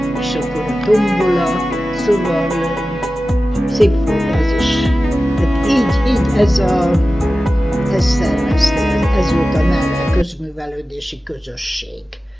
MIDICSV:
0, 0, Header, 1, 6, 480
1, 0, Start_track
1, 0, Key_signature, 4, "minor"
1, 0, Tempo, 521739
1, 1111, Time_signature, 4, 2, 24, 8
1, 9401, End_track
2, 0, Start_track
2, 0, Title_t, "Cello"
2, 0, Program_c, 0, 42
2, 0, Note_on_c, 0, 61, 93
2, 142, Note_off_c, 0, 61, 0
2, 147, Note_on_c, 0, 59, 100
2, 372, Note_off_c, 0, 59, 0
2, 393, Note_on_c, 0, 59, 99
2, 838, Note_off_c, 0, 59, 0
2, 864, Note_on_c, 0, 68, 107
2, 1108, Note_on_c, 0, 66, 114
2, 1122, Note_off_c, 0, 68, 0
2, 1587, Note_on_c, 0, 64, 99
2, 1601, Note_off_c, 0, 66, 0
2, 2072, Note_on_c, 0, 61, 112
2, 2085, Note_off_c, 0, 64, 0
2, 2308, Note_off_c, 0, 61, 0
2, 2314, Note_on_c, 0, 61, 93
2, 2759, Note_off_c, 0, 61, 0
2, 3754, Note_on_c, 0, 63, 96
2, 3989, Note_on_c, 0, 64, 114
2, 4003, Note_off_c, 0, 63, 0
2, 4639, Note_on_c, 0, 63, 68
2, 4652, Note_off_c, 0, 64, 0
2, 4710, Note_on_c, 0, 61, 103
2, 4724, Note_off_c, 0, 63, 0
2, 6151, Note_off_c, 0, 61, 0
2, 7348, Note_on_c, 0, 59, 95
2, 7830, Note_on_c, 0, 63, 118
2, 7844, Note_off_c, 0, 59, 0
2, 8309, Note_on_c, 0, 61, 111
2, 8323, Note_off_c, 0, 63, 0
2, 8786, Note_off_c, 0, 61, 0
2, 8792, Note_on_c, 0, 61, 105
2, 9401, Note_off_c, 0, 61, 0
2, 9401, End_track
3, 0, Start_track
3, 0, Title_t, "Felt piano"
3, 0, Program_c, 1, 0
3, 0, Control_c, 1, 64, 127
3, 0, Note_on_c, 1, 59, 73
3, 0, Note_on_c, 1, 61, 62
3, 0, Note_on_c, 1, 64, 72
3, 0, Note_on_c, 1, 68, 70
3, 0, Note_on_c, 1, 71, 86
3, 140, Note_off_c, 1, 71, 0
3, 140, Note_on_c, 1, 71, 90
3, 374, Note_off_c, 1, 71, 0
3, 385, Note_off_c, 1, 59, 0
3, 385, Note_on_c, 1, 59, 72
3, 525, Note_off_c, 1, 59, 0
3, 625, Note_on_c, 1, 59, 71
3, 856, Note_off_c, 1, 59, 0
3, 866, Note_off_c, 1, 61, 0
3, 866, Note_on_c, 1, 61, 73
3, 1005, Note_off_c, 1, 61, 0
3, 1104, Note_on_c, 1, 71, 97
3, 1336, Note_off_c, 1, 71, 0
3, 1346, Note_on_c, 1, 59, 75
3, 1485, Note_off_c, 1, 59, 0
3, 1585, Note_on_c, 1, 71, 102
3, 1816, Note_off_c, 1, 71, 0
3, 1825, Note_on_c, 1, 59, 75
3, 1965, Note_off_c, 1, 59, 0
3, 2069, Note_on_c, 1, 71, 102
3, 2291, Note_off_c, 1, 71, 0
3, 2307, Note_on_c, 1, 71, 108
3, 2530, Note_off_c, 1, 71, 0
3, 2546, Note_on_c, 1, 71, 110
3, 2769, Note_off_c, 1, 71, 0
3, 2785, Note_on_c, 1, 71, 110
3, 3009, Note_off_c, 1, 71, 0
3, 3022, Note_on_c, 1, 59, 80
3, 3045, Control_c, 1, 64, 0
3, 3050, Note_off_c, 1, 68, 0
3, 3052, Note_off_c, 1, 64, 0
3, 3214, Control_c, 1, 64, 127
3, 3255, Note_off_c, 1, 59, 0
3, 3268, Note_on_c, 1, 61, 75
3, 3406, Note_off_c, 1, 61, 0
3, 3507, Note_on_c, 1, 64, 82
3, 3646, Note_off_c, 1, 64, 0
3, 3746, Note_on_c, 1, 68, 74
3, 3885, Note_off_c, 1, 68, 0
3, 3988, Note_on_c, 1, 71, 96
3, 4218, Note_off_c, 1, 71, 0
3, 4221, Note_on_c, 1, 59, 80
3, 4363, Note_off_c, 1, 59, 0
3, 4464, Note_on_c, 1, 59, 82
3, 4695, Note_off_c, 1, 59, 0
3, 4702, Note_on_c, 1, 61, 76
3, 4843, Note_off_c, 1, 61, 0
3, 4945, Note_on_c, 1, 64, 88
3, 5085, Note_off_c, 1, 64, 0
3, 5179, Note_on_c, 1, 68, 79
3, 5322, Note_off_c, 1, 68, 0
3, 5418, Note_on_c, 1, 71, 110
3, 5652, Note_off_c, 1, 71, 0
3, 5661, Note_on_c, 1, 59, 74
3, 5803, Note_off_c, 1, 59, 0
3, 5906, Note_on_c, 1, 59, 81
3, 6136, Note_off_c, 1, 59, 0
3, 6149, Note_on_c, 1, 61, 78
3, 6287, Note_off_c, 1, 61, 0
3, 6389, Note_on_c, 1, 64, 75
3, 6527, Note_off_c, 1, 64, 0
3, 6629, Note_on_c, 1, 68, 80
3, 6767, Note_off_c, 1, 68, 0
3, 6861, Note_on_c, 1, 71, 101
3, 7094, Note_off_c, 1, 71, 0
3, 7103, Note_on_c, 1, 59, 77
3, 7244, Note_off_c, 1, 59, 0
3, 7349, Note_on_c, 1, 59, 77
3, 7578, Note_off_c, 1, 59, 0
3, 7588, Note_on_c, 1, 61, 75
3, 7726, Note_off_c, 1, 61, 0
3, 7826, Note_on_c, 1, 64, 85
3, 7965, Note_off_c, 1, 64, 0
3, 8060, Note_on_c, 1, 68, 80
3, 8202, Note_off_c, 1, 68, 0
3, 8303, Note_on_c, 1, 71, 106
3, 8535, Note_off_c, 1, 71, 0
3, 8545, Note_on_c, 1, 59, 78
3, 8685, Note_off_c, 1, 59, 0
3, 8786, Note_on_c, 1, 59, 80
3, 9016, Note_off_c, 1, 59, 0
3, 9030, Note_on_c, 1, 61, 79
3, 9167, Note_off_c, 1, 61, 0
3, 9275, Note_on_c, 1, 64, 77
3, 9401, Note_off_c, 1, 64, 0
3, 9401, End_track
4, 0, Start_track
4, 0, Title_t, "String quartet"
4, 0, Program_c, 2, 48
4, 0, Note_on_c, 2, 49, 70
4, 0, Note_on_c, 2, 52, 73
4, 0, Note_on_c, 2, 56, 65
4, 0, Note_on_c, 2, 61, 66
4, 3012, Note_off_c, 2, 49, 0
4, 3023, Note_on_c, 2, 49, 78
4, 3034, Note_off_c, 2, 56, 0
4, 3035, Note_off_c, 2, 52, 0
4, 3035, Note_off_c, 2, 61, 0
4, 3332, Note_on_c, 2, 56, 92
4, 3550, Note_on_c, 2, 59, 74
4, 4614, Note_on_c, 2, 52, 80
4, 7425, Note_on_c, 2, 61, 75
4, 7572, Note_off_c, 2, 59, 0
4, 8418, Note_on_c, 2, 75, 80
4, 8553, Note_off_c, 2, 52, 0
4, 9401, Note_off_c, 2, 49, 0
4, 9401, Note_off_c, 2, 56, 0
4, 9401, Note_off_c, 2, 61, 0
4, 9401, Note_off_c, 2, 75, 0
4, 9401, End_track
5, 0, Start_track
5, 0, Title_t, "Cello section"
5, 0, Program_c, 3, 48
5, 3266, Note_on_c, 3, 37, 97
5, 3435, Note_off_c, 3, 37, 0
5, 3744, Note_on_c, 3, 37, 105
5, 3913, Note_off_c, 3, 37, 0
5, 4222, Note_on_c, 3, 37, 99
5, 4393, Note_off_c, 3, 37, 0
5, 4704, Note_on_c, 3, 37, 90
5, 4873, Note_off_c, 3, 37, 0
5, 5177, Note_on_c, 3, 37, 96
5, 5350, Note_off_c, 3, 37, 0
5, 5664, Note_on_c, 3, 37, 100
5, 5833, Note_off_c, 3, 37, 0
5, 6144, Note_on_c, 3, 37, 89
5, 6313, Note_off_c, 3, 37, 0
5, 6624, Note_on_c, 3, 37, 97
5, 6793, Note_off_c, 3, 37, 0
5, 7104, Note_on_c, 3, 37, 102
5, 7273, Note_off_c, 3, 37, 0
5, 7588, Note_on_c, 3, 37, 99
5, 7755, Note_off_c, 3, 37, 0
5, 8067, Note_on_c, 3, 37, 95
5, 8235, Note_off_c, 3, 37, 0
5, 8547, Note_on_c, 3, 37, 99
5, 8715, Note_off_c, 3, 37, 0
5, 9029, Note_on_c, 3, 37, 92
5, 9196, Note_off_c, 3, 37, 0
5, 9401, End_track
6, 0, Start_track
6, 0, Title_t, "Drums"
6, 26, Note_on_c, 9, 82, 43
6, 118, Note_off_c, 9, 82, 0
6, 148, Note_on_c, 9, 82, 30
6, 240, Note_off_c, 9, 82, 0
6, 384, Note_on_c, 9, 82, 70
6, 476, Note_off_c, 9, 82, 0
6, 509, Note_on_c, 9, 82, 44
6, 601, Note_off_c, 9, 82, 0
6, 628, Note_on_c, 9, 82, 33
6, 720, Note_off_c, 9, 82, 0
6, 867, Note_on_c, 9, 82, 75
6, 959, Note_off_c, 9, 82, 0
6, 988, Note_on_c, 9, 82, 44
6, 1080, Note_off_c, 9, 82, 0
6, 1109, Note_on_c, 9, 82, 30
6, 1201, Note_off_c, 9, 82, 0
6, 1348, Note_on_c, 9, 82, 74
6, 1440, Note_off_c, 9, 82, 0
6, 1466, Note_on_c, 9, 82, 42
6, 1558, Note_off_c, 9, 82, 0
6, 1589, Note_on_c, 9, 82, 34
6, 1681, Note_off_c, 9, 82, 0
6, 1828, Note_on_c, 9, 82, 72
6, 1920, Note_off_c, 9, 82, 0
6, 1948, Note_on_c, 9, 82, 45
6, 2040, Note_off_c, 9, 82, 0
6, 2069, Note_on_c, 9, 82, 31
6, 2161, Note_off_c, 9, 82, 0
6, 2303, Note_on_c, 9, 82, 72
6, 2395, Note_off_c, 9, 82, 0
6, 2426, Note_on_c, 9, 82, 45
6, 2518, Note_off_c, 9, 82, 0
6, 2549, Note_on_c, 9, 82, 33
6, 2641, Note_off_c, 9, 82, 0
6, 2788, Note_on_c, 9, 82, 78
6, 2880, Note_off_c, 9, 82, 0
6, 2908, Note_on_c, 9, 82, 46
6, 3000, Note_off_c, 9, 82, 0
6, 3025, Note_on_c, 9, 82, 42
6, 3028, Note_on_c, 9, 36, 102
6, 3117, Note_off_c, 9, 82, 0
6, 3120, Note_off_c, 9, 36, 0
6, 3265, Note_on_c, 9, 82, 59
6, 3357, Note_off_c, 9, 82, 0
6, 3386, Note_on_c, 9, 82, 28
6, 3478, Note_off_c, 9, 82, 0
6, 3506, Note_on_c, 9, 82, 40
6, 3508, Note_on_c, 9, 36, 104
6, 3598, Note_off_c, 9, 82, 0
6, 3600, Note_off_c, 9, 36, 0
6, 3743, Note_on_c, 9, 82, 57
6, 3835, Note_off_c, 9, 82, 0
6, 3861, Note_on_c, 9, 82, 44
6, 3953, Note_off_c, 9, 82, 0
6, 3987, Note_on_c, 9, 36, 102
6, 4079, Note_off_c, 9, 36, 0
6, 4222, Note_on_c, 9, 82, 59
6, 4314, Note_off_c, 9, 82, 0
6, 4342, Note_on_c, 9, 82, 30
6, 4434, Note_off_c, 9, 82, 0
6, 4461, Note_on_c, 9, 82, 42
6, 4467, Note_on_c, 9, 36, 108
6, 4553, Note_off_c, 9, 82, 0
6, 4559, Note_off_c, 9, 36, 0
6, 4704, Note_on_c, 9, 82, 63
6, 4796, Note_off_c, 9, 82, 0
6, 4947, Note_on_c, 9, 36, 100
6, 4948, Note_on_c, 9, 82, 45
6, 5039, Note_off_c, 9, 36, 0
6, 5040, Note_off_c, 9, 82, 0
6, 5184, Note_on_c, 9, 82, 64
6, 5276, Note_off_c, 9, 82, 0
6, 5308, Note_on_c, 9, 82, 29
6, 5400, Note_off_c, 9, 82, 0
6, 5428, Note_on_c, 9, 36, 110
6, 5430, Note_on_c, 9, 82, 41
6, 5520, Note_off_c, 9, 36, 0
6, 5522, Note_off_c, 9, 82, 0
6, 5666, Note_on_c, 9, 82, 61
6, 5758, Note_off_c, 9, 82, 0
6, 5786, Note_on_c, 9, 82, 47
6, 5878, Note_off_c, 9, 82, 0
6, 5908, Note_on_c, 9, 36, 109
6, 6000, Note_off_c, 9, 36, 0
6, 6145, Note_on_c, 9, 82, 64
6, 6237, Note_off_c, 9, 82, 0
6, 6268, Note_on_c, 9, 82, 33
6, 6360, Note_off_c, 9, 82, 0
6, 6386, Note_on_c, 9, 82, 46
6, 6388, Note_on_c, 9, 36, 110
6, 6478, Note_off_c, 9, 82, 0
6, 6480, Note_off_c, 9, 36, 0
6, 6629, Note_on_c, 9, 82, 68
6, 6721, Note_off_c, 9, 82, 0
6, 6868, Note_on_c, 9, 82, 45
6, 6869, Note_on_c, 9, 36, 109
6, 6960, Note_off_c, 9, 82, 0
6, 6961, Note_off_c, 9, 36, 0
6, 7108, Note_on_c, 9, 82, 62
6, 7200, Note_off_c, 9, 82, 0
6, 7228, Note_on_c, 9, 82, 29
6, 7320, Note_off_c, 9, 82, 0
6, 7347, Note_on_c, 9, 82, 45
6, 7350, Note_on_c, 9, 36, 115
6, 7439, Note_off_c, 9, 82, 0
6, 7442, Note_off_c, 9, 36, 0
6, 7587, Note_on_c, 9, 82, 65
6, 7679, Note_off_c, 9, 82, 0
6, 7709, Note_on_c, 9, 82, 45
6, 7801, Note_off_c, 9, 82, 0
6, 7829, Note_on_c, 9, 36, 105
6, 7921, Note_off_c, 9, 36, 0
6, 8069, Note_on_c, 9, 82, 63
6, 8161, Note_off_c, 9, 82, 0
6, 8188, Note_on_c, 9, 82, 31
6, 8280, Note_off_c, 9, 82, 0
6, 8306, Note_on_c, 9, 82, 45
6, 8310, Note_on_c, 9, 36, 107
6, 8398, Note_off_c, 9, 82, 0
6, 8402, Note_off_c, 9, 36, 0
6, 8546, Note_on_c, 9, 82, 64
6, 8638, Note_off_c, 9, 82, 0
6, 8787, Note_on_c, 9, 82, 43
6, 8790, Note_on_c, 9, 36, 104
6, 8879, Note_off_c, 9, 82, 0
6, 8882, Note_off_c, 9, 36, 0
6, 9031, Note_on_c, 9, 82, 66
6, 9123, Note_off_c, 9, 82, 0
6, 9152, Note_on_c, 9, 82, 28
6, 9244, Note_off_c, 9, 82, 0
6, 9271, Note_on_c, 9, 36, 109
6, 9274, Note_on_c, 9, 82, 44
6, 9363, Note_off_c, 9, 36, 0
6, 9366, Note_off_c, 9, 82, 0
6, 9401, End_track
0, 0, End_of_file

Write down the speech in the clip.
és akkor a tombola, szóval szép volt ez is. Tehát így, így ez a ez szervezte, az ezóta neve közművelődési közösség.